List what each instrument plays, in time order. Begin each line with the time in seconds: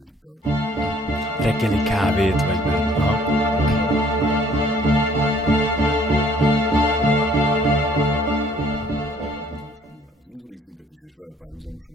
0.45 synth drone D2, cello section D2, double bass section D2, analog synth bass D3, viola section A3, synth texture A4 D5 F5, violin section A4 F5
0.76 double bass section D2, cello section D2, viola section A3, analog synth bass D4, violin section A4 F5
1.08 double bass section D2, cello section D2, analog synth bass D3, viola section A3, violin section A4 F5
1.39 double bass section D2, cello section D2, analog synth bass D3, viola section A3, violin section A4 F5
1.70 double bass section D2, cello section D2, viola section A3, analog synth bass D4, violin section A4 F5
2.02 double bass section D2, cello section D2, analog synth bass D3, viola section A3, violin section A4 F5
2.32 double bass section D2, cello section D2, analog synth bass D3, viola section A3, violin section A4 F5
2.65 cello section D2, double bass section D2, analog synth bass D3, viola section A3, violin section A4 F5
2.96 double bass section D2, cello section D2, analog synth bass D3, viola section A3, violin section A4 F5
3.27 cello section D2, double bass section D2, viola section A3, analog synth bass D4, violin section A4 F5
3.59 cello section D2, double bass section D2, analog synth bass D3, viola section A3, violin section A4 F5
3.90 cello section D2, double bass section D2, analog synth bass D3, viola section A3, violin section A4 F5
4.21 double bass section D2, cello section D2, viola section A3, analog synth bass D4, violin section A4 F5
4.52 cello section D2, double bass section D2, analog synth bass D3, viola section A3, violin section A4 F5
4.83 cello section D2, double bass section D2, analog synth bass D3, viola section A3, violin section A4 F5
5.15 cello section D2, double bass section D2, analog synth bass D3, viola section A3, violin section A4 F5
5.46 cello section D2, double bass section D2, synth drone D2, analog synth bass D3, viola section A3, violin section A4 F5, synth texture A4 D5 F5
5.78 cello section D2, double bass section D2, viola section A3, analog synth bass D4, violin section A4 F5
6.09 cello section D2, double bass section D2, analog synth bass D3, viola section A3, violin section A4 F5
6.40 cello section D2, double bass section D2, analog synth bass D3, viola section A3, violin section A4 F5
6.71 cello section D2, double bass section D2, viola section A3, analog synth bass D4, violin section A4 F5
7.02 cello section D2, double bass section D2, analog synth bass D3, viola section A3, violin section A4 F5
7.34 cello section D2, double bass section D2, analog synth bass D3, viola section A3, violin section A4 F5
7.64 cello section D2, double bass section D2, analog synth bass D3, viola section A3, violin section A4 F5
7.95 cello section D2, double bass section D2, analog synth bass D3, viola section A3, violin section A4 F5
8.27 cello section D2, double bass section D2, viola section A3, analog synth bass D4, violin section A4 F5
8.57 cello section D2, double bass section D2, analog synth bass D3, viola section A3, violin section A4 F5
8.89 cello section D2, double bass section D2, analog synth bass D3, viola section A3, violin section A4 F5
9.20 cello section D2, double bass section D2, viola section A3, analog synth bass D4, violin section A4 F5
9.52 cello section D2, double bass section D2, analog synth bass D3, viola section A3, violin section A4 F5
9.83 cello section D2, double bass section D2, analog synth bass D3, viola section A3, violin section A4 F5
10.14 cello section D2, double bass section D2, analog synth bass D3, viola section A3, violin section A4 F5